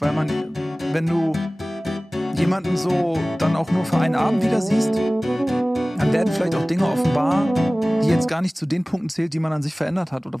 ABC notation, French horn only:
X:1
M:4/4
L:1/8
Q:"Swing" 1/4=231
K:D
V:1 name="French horn"
z8 | z8 | z8 | z6 B,2 |
A, F,3 A,4 | B, C B,3 z A,2 | G, E,2 z G, B,2 C- | C B,2 A,3 B,2 |]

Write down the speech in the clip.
Weil man, äh, wenn du jemanden so dann auch nur für einen Abend wieder siehst, dann werden vielleicht auch Dinge offenbar, die jetzt gar nicht zu den Punkten zählt, die man an sich verändert hat oder